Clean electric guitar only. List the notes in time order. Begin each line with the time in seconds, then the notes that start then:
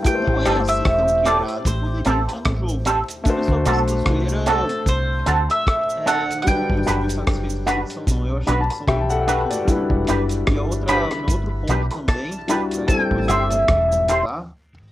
0.45 C4 G4 A4
1.25 C4 G4 A4
2.05 C4 G4 A4
2.28 muted clean electric guitar stroke
2.86 C4 G4 A4
3.66 C4 F#4 A4
4.46 C4 F#4 A4
5.26 C4 F#4 A4
5.49 muted clean electric guitar stroke
6.06 C4 F#4 A4
6.86 D4 F#4 B4
7.67 D4 F#4 B4
8.47 D4 F#4 B4
8.70 muted clean electric guitar stroke
9.27 D4 F#4 B4
10.08 D4 G4 B4
10.88 D4 G4 B4
11.69 D4 G4 B4
11.91 muted clean electric guitar stroke
12.49 D4 G4 B4
13.29 E4 G4 C5
14.09 E4 G4 C5